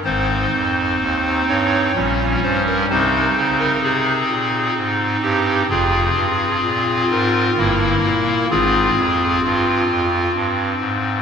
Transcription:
<<
  \new Staff \with { instrumentName = "Pipe organ" } { \time 3/4 \key aes \major \tempo 4 = 64 << { c''4. des''4 c''16 bes'16 | c''8. bes'16 aes'4 r8 g'8 | aes'4. bes'4. | aes'4 f'4 r4 | } \\ { <c' ees'>2 <g des'>4 | <c' ees'>2. | <c' f'>2 <bes e'>4 | <c' f'>2. | } >> }
  \new Staff \with { instrumentName = "Pipe organ" } { \clef bass \time 3/4 \key aes \major <aes,, aes,>8 f,8 ees,8 g,8 <bes,, bes,>8 g,8 | <c, c>8 des8 c8 bes,8 aes,8 g,8 | <f,, f,>8 g,8 bes,8 aes,8 <g,, g,>8 bes,8 | <aes,, aes,>8 f,8 g,8 f,8 g,8 aes,8 | }
>>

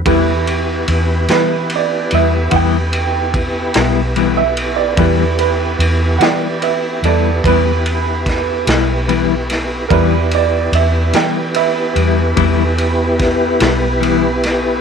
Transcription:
<<
  \new Staff \with { instrumentName = "Upright piano" } { \time 12/8 \key e \minor \tempo 4. = 49 r4. b'8 d''8 e''8 <fis'' g''>2~ <fis'' g''>16 e''8 d''16~ | d''8 b'8 r8 <d'' fis'' g''>8 <b' e''>8 <a' d''>8 b'2 r4 | <ais' b'>8 d''8 e''8 g''8 <b' e''>8 r2. r8 | }
  \new Staff \with { instrumentName = "Grand piano" } { \time 12/8 \key e \minor <e' g' b'>1. | <e' g' b'>1. | <e' g' d''>1. | }
  \new Staff \with { instrumentName = "Tonewheel organ" } { \time 12/8 \key e \minor <b e' g' b'>1. | <b e' g' b'>1. | <b e' g' b'>1. | }
  \new Staff \with { instrumentName = "Clean electric guitar" } { \time 12/8 \key e \minor <e g b e'>8 r4 <g b e'>8 r8 <g b e'>8 <e g b e'>8 r4 <g b e'>8 <e g b e'>8 r8 | <e g b e'>8 r4 <g b e'>8 r8 <g b e'>8 <e g b e'>8 r4 <g b e'>8 <e g b e'>8 r8 | <e g b e'>8 r4 <g b e'>8 r8 <g b e'>8 <e g b e'>8 r4 <g b e'>8 <e g b e'>8 r8 | }
  \new Staff \with { instrumentName = "Fingered electric bass" } { \clef bass \time 12/8 \key e \minor e,4 e,8 e4 e,8 e,4. b,,4. | e,4 e,8 e4 e,8 e,4. b,,4. | e,4 e,8 e4 e,8 e,4. b,,4. | }
  \new DrumStaff \with { instrumentName = "Drums" } \drummode { \time 12/8 <bd cymr>8 cymr8 cymr8 <cymr sn>8 cymr8 cymr8 <bd cymr>8 cymr8 <bd cymr>8 <cymr sn>8 cymr8 cymr8 | <bd cymr>8 cymr8 cymr8 <cymr sn>8 cymr8 cymr8 <bd cymr>8 cymr8 <bd cymr sn>8 <cymr sn>8 cymr8 <cymr sn>8 | <bd cymr>8 cymr8 cymr8 <cymr sn>8 cymr8 cymr8 <bd cymr>8 cymr8 <bd cymr sn>8 <cymr sn>8 cymr8 <cymr sn>8 | }
>>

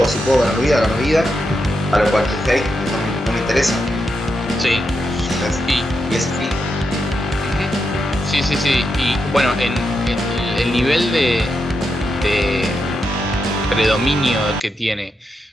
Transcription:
<<
  \new Staff \with { instrumentName = "Distorted electric guitar" } { \clef bass \time 4/4 \key f \lydian \tempo 4 = 148 r1 | r1 | r1 | r1 |
r1 | r1 | r1 | r1 |
<g, d g>4 <g, d g>8 <g, d g>8 <g, d g>4 <g, d g>8 <g, d g>8 | }
  \new Staff \with { instrumentName = "Overdriven electric guitar" } { \clef bass \time 4/4 \key f \lydian <g, d g>4 <g, d g>8 <g, d g>8 <g, d g>4 <g, d g>8 <g, d g>8 | <g, d g>4 <g, d g>8 <g, d g>8 <g, d g>4 <g, d g>8 <g, d g>8 | <bes, f bes>4 <bes, f bes>8 <bes, f bes>8 <bes, f bes>4 <bes, f bes>8 <f, c f>8 | <f, c f>4 <f, c f>8 <f, c f>8 <f, c f>4 <f, c f>8 <f, c f>8 |
<g, d g>4 <g, d g>8 <g, d g>8 <g, d g>4 <g, d g>8 <g, d g>8 | <g, d g>4 <g, d g>8 <g, d g>8 <g, d g>4 <g, d g>8 <g, d g>8 | <bes, f bes>4 <bes, f bes>8 <bes, f bes>8 <bes, f bes>4 <bes, f bes>8 <f, c f>8 | <f, c f>4 <f, c f>8 <f, c f>8 <f, c f>4 <f, c f>8 <f, c f>8 |
<g, d g>4 <g, d g>8 <g, d g>8 <g, d g>4 <g, d g>8 <g, d g>8 | }
  \new Staff \with { instrumentName = "Picked electric bass" } { \clef bass \time 4/4 \key f \lydian g,,8 g,,8 g,,8 g,,8 g,,8 g,,8 g,,8 g,,8 | g,,4 g,,8 g,,8 g,,8 g,,8 a,,4 | bes,,8 bes,,8 bes,,8 bes,,8 bes,,8 bes,,8 e,,8 f,,8 | f,,4 f,,8 f,,8 f,,8 f,,8 f,,4 |
g,,8 g,,8 g,,8 g,,8 g,,8 g,,8 g,,8 g,,8 | g,,4 g,,8 g,,8 g,,8 g,,8 g,,4 | bes,,8 bes,,8 bes,,8 bes,,8 bes,,8 bes,,8 bes,,8 f,,8 | f,,4 f,,8 f,,8 f,,8 f,,8 fis,,4 |
g,,8 g,,8 g,,8 g,,8 g,,8 g,,8 g,,8 g,,8 | }
  \new DrumStaff \with { instrumentName = "Drums" } \drummode { \time 4/4 <cymc bd>8. bd16 <hho sn>8 bd8 <hho bd>8 bd8 <hho sn>4 | <hho bd>8. bd16 <hho sn>8 bd8 <hho bd>8 bd8 <hho sn>4 | <hho bd>8. bd16 <hho sn>8 bd8 <hho bd>8 bd8 <hho sn>4 | <hho bd>8. bd16 <hho sn>8 bd8 <hho bd>8 bd8 <hho sn>4 |
<cymc bd>8. bd16 <hho sn>8 bd8 <hho bd>8 bd8 <hho sn>4 | <hho bd>8. bd16 <hho sn>8 bd8 <hho bd>8 bd8 <hho sn>4 | <hho bd>8. bd16 <hho sn>8 bd8 <hho bd>8 bd8 <hho sn>4 | <hho bd>8. bd16 <hho sn>8 bd8 <hho bd>8 bd8 <hho sn>4 |
<cymc bd>8. bd16 <hho sn>8 bd8 <hho bd>8 bd8 <hho sn>4 | }
>>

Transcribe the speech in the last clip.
O si puedo ganar vida, gano vida. A lo cual tu hate no me, no me interesa. Sí. Y, Y es así. Sí, sí, sí. Y bueno, en el, el nivel de, de predominio que tiene